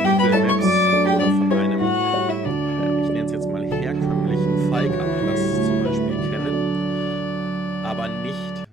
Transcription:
X:1
M:2/4
L:1/16
Q:1/4=96
K:D
V:1 name="Violin"
g b a c' d'3 g | d2 c2 f3 e | d4 z4 | A2 G2 B3 d |
c6 B2 | d8- | d8 |]
V:2 name="Cello"
G B A c d3 G | D2 C2 F3 E | D4 z4 | F,8 |
E,2 G,2 A,2 z2 | F,8- | F,8 |]
V:3 name="Grand piano" clef=bass
G,,2 [A,Ec]2 F,,2 [A,Dd]2 | G,,2 [G,EB]2 A,,2 [G,Ec]2 | D,,2 [F,Dd]2 [F,Dd]2 [F,Dd]2 | D,, D D, G, D,, D D, G, |
D,, E A,, G, D,, E A,, G, | [D,,D,F,DAd]8- | [D,,D,F,DAd]8 |]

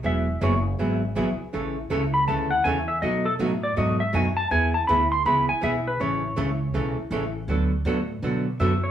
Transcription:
X:1
M:4/4
L:1/16
Q:"Swing" 1/4=161
K:A
V:1 name="Electric slide guitar"
e4 c2 z8 z2 | z6 b2 a2 f2 g2 e2 | ^d2 A2 z2 =d2 ^d2 e2 g2 a2 | g2 a2 b2 =c'2 b2 g2 e2 B2 |
c8 z8 | z12 e2 c2 |]
V:2 name="Hollow-body jazz guitar"
[E,F,B,EG]2 z2 [E,F,B,EG] z3 [E,F,B,EG]2 z2 [E,F,B,EG] z3 | [C,E,A,CA]2 z2 [C,E,A,CA] z3 [C,E,A,CA]2 z2 [C,E,A,CA] z3 | [B,,F,A,^DF]2 z2 [B,,F,A,DF] z3 [B,,F,A,DF]2 z2 [B,,F,A,DF] z3 | [E,B,EG]2 z2 [E,B,EG] z3 [E,B,EG]2 z2 [E,B,EG] z3 |
[C,E,A,CA]2 z2 [C,E,A,CA] z3 [C,E,A,CA]2 z2 [C,E,A,CA] z3 | [D,F,B,FA]2 z2 [D,F,B,FA] z3 [D,F,B,FA]2 z2 [D,F,B,FA] z3 |]
V:3 name="Upright bass" clef=bass
E,,,4 F,,,4 G,,,4 _B,,,2 z2 | A,,,4 C,,4 D,,4 E,,4 | B,,4 A,,4 G,,4 F,,4 | E,,4 D,,4 C,,2 z2 B,,,4 |
A,,,4 C,,4 B,,,2 z2 A,,,4 | D,,4 A,,4 B,,4 F,,4 |]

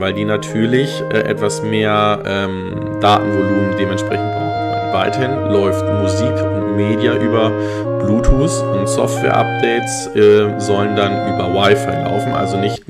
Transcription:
X:1
M:6/8
L:1/16
Q:3/8=48
K:Ab
V:1 name="Alto saxophone"
E8- E z3 | c6 f6 | e6 c6 | d6 g4 z2 |
f6 f6 |]
V:2 name="Clarinet"
c8- c2 z2 | z6 A2 B2 c2 | B6 A6 | F2 G2 A2 B2 c2 B2 |
c4 z2 d2 c2 B2 |]
V:3 name="Tenor saxophone"
c2 A2 c2 B2 G2 B2 | E12- | E12 | D8- D2 z2 |
C6 D6 |]
V:4 name="Bass clarinet" clef=bass
E,8- E,2 z2 | A,,12 | G,,6 A,,6 | B,,8- B,,2 z2 |
=A,,6 B,,6 |]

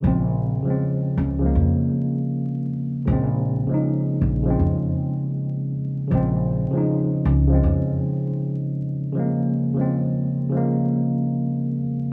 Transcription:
X:1
M:4/4
L:1/16
Q:"Swing 16ths" 1/4=79
K:Bbm
V:1 name="Tine electric piano" clef=bass
[D,F,A,C]3 [D,F,A,C]3 z [D,F,A,B,]6- [D,F,A,B,] z2 | [D,F,A,C]3 [D,F,A,E]3 z [D,F,A,C]6- [D,F,A,C] z2 | [D,F,A,C]3 [D,F,A,E]3 z [D,F,A,C]6- [D,F,A,C] z2 | [D,F,A,B,]3 [D,F,A,C]3 z [D,F,A,B,]6- [D,F,A,B,] z2 |]
V:2 name="Upright bass" clef=bass
B,,,3 z3 D,,2 F,,2 z6 | B,,,3 z3 B,,,2 F,,2 z6 | B,,,3 z3 D,,2 F,,2 z6 | z16 |]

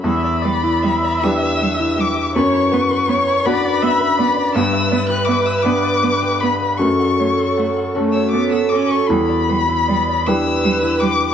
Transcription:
X:1
M:6/8
L:1/16
Q:3/8=53
K:Edor
V:1 name="Violin"
b6 e'4 d'2 | c'6 b6 | e'3 f' d' e' d'4 b2 | c'6 z e' d' e' d' c' |
b6 e'4 d'2 |]
V:2 name="Viola"
e2 d2 e8 | c2 B2 c2 d2 e2 d2 | B12 | A8- A z3 |
z6 B6 |]
V:3 name="Harp"
E d B E d d E B G E G G | B b f B b b B f d B d d | G e d G e e G d B G B B | F f c F f f F c A F A A |
E d B E d d E B G E G G |]
V:4 name="Grand piano"
E,,6 [DGB]6 | F,,6 [DFB]6 | G,,6 [B,DB]6 | F,,6 [CFA]6 |
E,,6 [DGB]6 |]
V:5 name="Cello"
G,2 G,2 G,2 G,2 G,2 G,2 | B,2 B,2 B,2 B,2 B,2 B,2 | B,2 B,2 B,2 B,2 B,2 B,2 | A,2 A,2 A,2 A,2 B,2 C2 |
G,2 G,2 G,2 G,2 G,2 G,2 |]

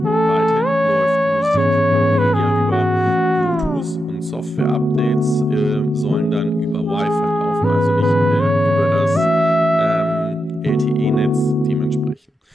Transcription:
X:1
M:4/4
L:1/16
Q:"Swing 16ths" 1/4=79
K:A
V:1 name="Flugelhorn"
A3 c4 d c3 B G2 F2- | F4 z12 | z4 G4 B2 B2 c4 | e6 z8 z2 |]
V:2 name="Tine electric piano"
[E,A,C=G^g]8 [G,,E,B,C^G]2 [G,,E,B,CG]6 | [E,A,CF]8 [D,A,B,F]2 [D,A,B,F]6 | [E,A,CG]8 [G,,E,B,CG]2 [G,,D,E,B,CG]6 | [E,G,A,CF]8 [D,A,B,F]2 [D,A,B,EF]6 |]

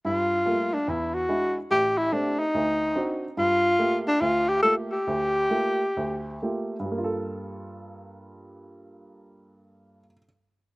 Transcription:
X:1
M:4/4
L:1/8
Q:"Swing" 1/4=137
K:Gm
V:1 name="Tenor saxophone"
F3 D =E ^F2 z | G =E D _E4 z | F3 D F G A G- | G6 z2 |
z8 | z8 |]
V:2 name="Grand piano"
G,,2 [G,A,B,F] z =E,,2 [^G,D=E] z | A,,,2 [A,CG] z D,,2 [CDE^F] z | G,,2 [A,B,FG] z D,,2 [A,B,FG] z | D,,2 [A,B,FG] z D,,2 [A,B,FG] z |
[G,,G,B,FA]8- | [G,,G,B,FA]8 |]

